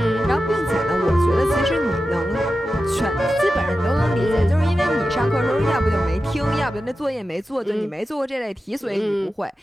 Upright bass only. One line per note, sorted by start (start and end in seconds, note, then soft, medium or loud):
0.24 0.66 E2 loud
0.66 0.91 A1 loud
1.08 1.49 E2 loud
1.49 1.74 A1 medium
1.92 2.33 E2 medium
2.33 2.57 A1 medium
2.73 3.14 E2 medium
3.14 3.39 A#1 medium
3.55 3.98 F2 loud
3.96 4.21 A#1 loud
4.37 4.79 F2 loud
4.79 5.03 D2 medium
5.20 5.44 A1 loud
5.59 5.72 A1 loud
5.80 5.99 E2 medium
6.00 6.19 C#2 medium
6.21 6.39 A1 medium
6.41 6.60 A1 medium